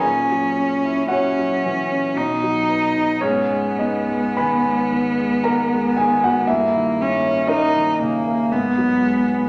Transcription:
<<
  \new Staff \with { instrumentName = "Cello" } { \time 3/4 \key gis \minor \tempo 4 = 58 cis'4 cis'4 dis'4 | b2. | ais8 cis'8 dis'8 ais8 b4 | }
  \new Staff \with { instrumentName = "Grand piano" } { \time 3/4 \key gis \minor <gis' gis''>4 <fis' cis'' fis''>2 | <cis' gis' cis''>8 <dis' dis''>8 <b' gis'' b''>4 <ais' ais''>8 <gis' gis''>16 <fis' fis''>16 | <e' e''>4 <dis' ais' dis''>2 | }
  \new Staff \with { instrumentName = "Grand piano" } { \clef bass \time 3/4 \key gis \minor ais,16 fis16 cis'16 e'16 cis'16 fis16 e16 cis'16 b,16 fis16 b16 dis'16 | gis,16 gis16 b16 gis16 dis16 gis16 dis16 gis16 dis16 gis16 dis16 gis16 | g,16 dis16 ais16 cis'16 ais16 dis16 cis16 ais16 gis,16 fis16 gis16 b16 | }
>>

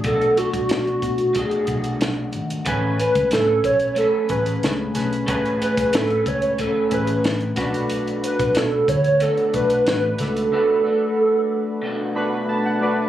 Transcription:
<<
  \new Staff \with { instrumentName = "Soft synth lead" } { \time 4/4 \key b \dorian \tempo 4 = 92 a'8 fis'8 fis'4 gis'4. r8 | r8 b'8 a'8 cis''8 a'8 b'8 r4 | r8 b'8 a'8 cis''8 a'8 b'8 r4 | r8 b'8 a'8 cis''8 a'8 b'8 b'8 a'8~ |
a'2. r4 | }
  \new Staff \with { instrumentName = "Synth keys" } { \time 4/4 \key b \dorian << { r1 | r1 | r1 | r1 |
r2 r8 b''8 a''16 fis''16 d''8 | } \\ { r1 | <a b cis' b' gis''>4. r4 <a cis' gis' b'>8. r16 <a cis' gis' b'>8 | <a cis' b' gis''>4. r4 <a cis' gis' b'>8. r16 <a cis' d' fis' b'>8~ | <a cis' d' fis' b'>4 r4. <a d' fis' b'>8. r16 <a d' fis' b'>8 |
<a d' fis' b'>4. r4 <a d' fis' b'>8. r16 <a d' fis' b'>8 | } >> }
  \new Staff \with { instrumentName = "Clean electric guitar" } { \time 4/4 \key b \dorian <b, a d' fis'>8 <a d' fis'>4. <b, a d' fis'>2 | <a cis' gis' b'>8 <cis' b'>4. <a cis' b'>2 | <a cis' gis' b'>4 <a cis' b'>4 <a cis' b'>4. <b, a d' fis'>8~ | <b, a d' fis'>2 <b, a d' fis'>2 |
<b, a d' fis'>8 <a d' fis'>4. <b, a d' fis'>2 | }
  \new Staff \with { instrumentName = "Fingered electric bass" } { \clef bass \time 4/4 \key b \dorian b,,8. b,,16 b,8 b,8. r16 b,,8 b,,8 gis,,8 | a,,8. cis,16 a,8 b,,8. r16 a,,8 cis,8 b,,8 | a,,4 a,8 cis,8. r16 a,,8 a,,8 b,,8~ | b,,8. b,,16 b,8 d,8. r16 b,,8 a,,8 cis,8 |
r1 | }
  \new DrumStaff \with { instrumentName = "Drums" } \drummode { \time 4/4 <hh bd>16 hh16 hh16 <hh bd>16 <hh sn>16 hh16 <hh bd>16 hh16 <hh bd>16 hh16 <hh bd>16 hh16 <hh sn>8 hh16 hh16 | <hh bd>8 hh16 <hh bd>16 <hh sn>8 <hh bd>16 hh16 hh8 <hh bd>16 hh16 <hh sn>8 <hh sn>16 hh16 | <hh bd>16 hh16 hh16 <hh bd>16 <hh sn>16 hh16 <hh bd>16 hh16 <hh bd>8 <hh bd>16 hh16 <hh sn>16 hh16 <hh bd sn>16 hh16 | hh16 hh16 hh16 <hh bd>16 <hh sn>8 <hh bd>16 hh16 hh16 hh16 <hh bd>16 hh16 <hh sn>8 <hh sn>16 hh16 |
r4 r4 r4 r4 | }
>>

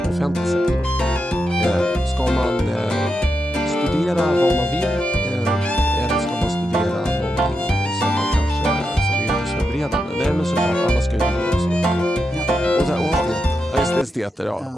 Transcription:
<<
  \new Staff \with { instrumentName = "Fiddle" } { \time 4/4 \key f \mixolydian \tempo 4 = 188 r2 r8 c'''8 bes''8 aes''8 | a''8 g''8 f''8 ees''8 f''4 c''8 a'8 | bes'8 a'8 c''8 ees''8 d''4. a'8~ | a'4 r8 f''4. ees''8 d''8~ |
d''4 r8 a''4. g''8 f''8~ | f''4 r4 f''8 a'8 c''8 f''8 | g''8 bes''8 a''8 c'''8 bes''8 a''8 g''8 f''8 | g''8 d''8 bes'8 g'8 bes'8 d'8 g'8 bes'8 |
a'8 c''8 ees''8 cis''8 d''8 r8 d''8 b'8 | c''8 ees''8 f''8 d''8 c''8 d''8 ees''8 e''8 | f''8 g''8 a''8 bes''8 a''8 c''8 f''8 a''8 | }
  \new Staff \with { instrumentName = "Five-string banjo" } { \time 4/4 \key f \mixolydian r1 | r1 | r1 | r1 |
r4 <g d'>8 r4. <g d'>8 r8 | r4 <a c' f'>8 r4. <a c' f'>8 r8 | r4 <g d'>8 r4. <g d'>8 r8 | r4 <g d'>8 r4. <g d'>8 r8 |
r4 <a c' f'>8 r4. <a c' f'>8 r8 | r4 <a c' f'>8 r4. <a c' f'>8 r8 | r4 <a c' f'>8 r4. <a c' f'>8 r8 | }
  \new Staff \with { instrumentName = "Steel-string acoustic guitar" } { \time 4/4 \key f \mixolydian << { r4 <f a c' f'>4 r4 <f a c' f'>8 <c' f'>8 | r4 <f a c' f'>8 <c' f'>8 r4 <f a c' f'>8 <c' f'>8 | r4 <g bes d' g'>8 <d' g'>8 r4 <g bes d' g'>4 | r4 <f a c' f'>4 r4 <f a c' f'>8 <c' f'>8 |
r4 <g bes d' g'>4 r4 <g bes d' g'>8 <d' g'>8 | r4 <f a c' f'>8 <c' f'>8 r2 | r4 <g bes d' g'>4 r4 <g bes d' g'>8 <d' g'>8 | r4 <g bes d' g'>4 r2 |
r4 <f a c' f'>4 r4 <f a c' f'>4 | r4 <f a c' f'>8 <c' f'>8 r4 <f a c' f'>4 | r4 <f a c' f'>8 <c' f'>8 r4 <f a c' f'>4 | } \\ { f,2 c2 | f,2 c2 | g,2 d2 | f,2 c2 |
g,2 d2 | f,2 c4 f,4 | g,2 d2 | g,2 a,4 g,4 |
f,2 c2 | f,2 c2 | f,2 c2 | } >> }
  \new Staff \with { instrumentName = "Upright bass" } { \clef bass \time 4/4 \key f \mixolydian f,2 c,2 | f,2 c,2 | g,2 d,2 | f,2 c,2 |
g,2 d,2 | f,2 c,2 | g,2 d,2 | g,4 c,4 d,4 ees,4 |
f,2 c,2 | f,2 c,2 | f,4 d,4 ees,4 f,4 | }
>>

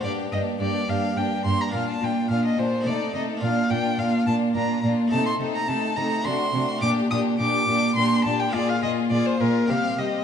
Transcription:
<<
  \new Staff \with { instrumentName = "Violin" } { \time 3/4 \key g \minor \tempo 4 = 106 d''8 ees''8 d''8 f''8 g''8 c'''16 bes''16 | f''16 a''16 g''8 f''16 ees''16 c''8 d''8 ees''8 | f''8 g''8 f''8 a''8 bes''8 r8 | a''16 c'''8 bes''16 a''8 bes''8 c'''4 |
d'''8 ees'''8 d'''4 c'''8 a''16 g''16 | d''16 f''16 ees''8 d''16 c''16 bes'8 f''8 ees''8 | }
  \new Staff \with { instrumentName = "Violin section" } { \time 3/4 \key g \minor g'8 g'8 g'8 g'8 g'8 g'8 | f'8 f'8 f'8 f'8 a'8 a'8 | f'8 f'8 f'8 f'8 f'8 f'8 | a'8 a'8 a'8 a'8 fis'8 fis'8 |
g'8 g'8 g'8 g'8 g'8 g'8 | aes'8 aes'8 aes'8 aes'8 g'8 g'8 | }
  \new Staff \with { instrumentName = "Violin section" } { \time 3/4 \key g \minor d'8 d'8 d'8 d'8 d'8 d'8 | d'8 d'8 d'8 d'8 ees'8 ees'8 | d'8 d'8 d'8 d'8 d'8 d'8 | ees'8 ees'8 ees'8 ees'8 d'8 d'8 |
d'8 d'8 d'8 d'8 d'8 d'8 | f'8 f'8 f'8 f'8 c'8 c'8 | }
  \new Staff \with { instrumentName = "Viola section" } { \time 3/4 \key g \minor bes8 bes8 bes8 bes8 bes8 bes8 | bes8 bes8 bes8 bes8 a8 a8 | bes8 bes8 bes8 bes8 bes8 bes8 | a8 a8 a8 a8 a8 a8 |
bes8 bes8 bes8 bes8 bes8 bes8 | bes8 bes8 bes8 bes8 g8 g8 | }
  \new Staff \with { instrumentName = "Harpsichord" } { \time 3/4 \key g \minor <bes d' g'>2. | <bes d' f'>2 <a ees' a'>4 | <bes d' f'>2. | <a ees' a'>2 <a d' fis'>4 |
<bes d' g'>2. | <bes f' aes'>2 <c' g'>4 | }
  \new Staff \with { instrumentName = "Harpsichord" } { \clef bass \time 3/4 \key g \minor g,8 g,8 g,8 g,8 g,8 g,8 | bes,8 bes,8 bes,8 bes,8 c8 c8 | bes,8 bes,8 bes,8 bes,8 bes,8 bes,8 | c8 c8 c8 c8 c8 c8 |
bes,8 bes,8 bes,8 bes,8 bes,8 bes,8 | bes,8 bes,8 bes,8 bes,8 c8 c8 | }
  \new Staff \with { instrumentName = "Cello section" } { \clef bass \time 3/4 \key g \minor g,8 g,8 g,8 g,8 g,8 g,8 | bes,8 bes,8 bes,8 bes,8 c8 c8 | bes,8 bes,8 bes,8 bes,8 bes,8 bes,8 | c8 c8 c8 c8 c8 c8 |
bes,8 bes,8 bes,8 bes,8 bes,8 bes,8 | bes,8 bes,8 bes,8 bes,8 c8 c8 | }
>>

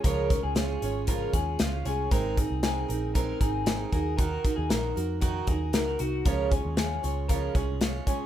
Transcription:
<<
  \new Staff \with { instrumentName = "Clean electric guitar" } { \time 4/4 \key des \major \tempo 4 = 116 bes'8. aes'16 aes'4 bes'8 aes'8 f'8 aes'8 | bes'8 aes'8 aes'4 bes'8 aes'4 aes'8 | bes'8. aes'16 bes'4 ges'8 aes'8 bes'8 ges'8 | bes'8 aes'8 aes'4 bes'8 aes'4 aes'8 | }
  \new Staff \with { instrumentName = "Steel-string acoustic guitar" } { \time 4/4 \key des \major <des f aes des' f' des''>8 <aes des' f' des''>8 <aes des' f' des''>8 <aes des' f' des''>8 <des f aes des' f' des''>8 <aes des' f' des''>8 <aes des' f' des''>8 <aes des' f' des''>8 | <aes c' ees' bes'>8 <c' ees' bes'>8 <aes c' ees' bes'>8 <c' ees' bes'>8 <aes c' ees' bes'>8 <c' ees' bes'>8 <aes c' ees' bes'>8 <ees' ges' bes'>8 | <ees ees' ges' bes'>8 <ees' ges' bes'>8 <ees ees' ges' bes'>8 <ees' ges' bes'>8 <ees ees' ges' bes'>8 <ees' ges' bes'>8 <ees ees' ges' bes'>8 <ees' ges' bes'>8 | <des f aes des' f' des''>8 <des' f' des''>8 <aes des' f' des''>8 <aes des' f' des''>8 <des f aes des' f' des''>8 <aes des' f' des''>8 <aes des' f' des''>8 <aes des' f' des''>8 | }
  \new Staff \with { instrumentName = "Picked electric bass" } { \clef bass \time 4/4 \key des \major des,8. des,8. aes,,4 ees,8 des,8 c,8 | aes,,8. c,8. bes,,4 aes,,4 ees,8~ | ees,8 r16 ees,16 bes,,8 f,4 ees,8 des,8 c,8 | des,8. ees,8. des,4 c,4 r8 | }
  \new DrumStaff \with { instrumentName = "Drums" } \drummode { \time 4/4 <hh bd>8 <hh bd>8 <hh sn>8 hh8 <hh bd>8 <hh bd>8 <hh sn>8 hh8 | <hh bd>8 <hh bd>8 <hh sn>8 hh8 <hh bd>8 <hh bd>8 <hh sn>8 <hh bd>8 | <hh bd>8 <hh bd>8 <hh sn>8 hh8 <hh bd>8 <hh bd>8 <hh sn>8 hh8 | <hh bd>8 <hh bd>8 <hh sn>8 hh8 <hh bd>8 <hh bd>8 <hh sn>8 <hh bd>8 | }
>>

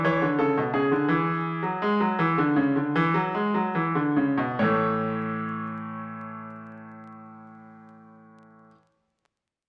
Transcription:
<<
  \new Staff \with { instrumentName = "Grand piano" } { \time 12/8 \key a \major \tempo 4. = 47 cis''8 a'8 gis'1~ gis'4 | <e a cis''>1. | }
  \new Staff \with { instrumentName = "Grand piano" } { \clef bass \time 12/8 \key a \major e16 d16 cis16 b,16 cis16 d16 e8. fis16 gis16 fis16 e16 d16 cis16 d16 e16 fis16 gis16 fis16 e16 d16 cis16 b,16 | a,1. | }
>>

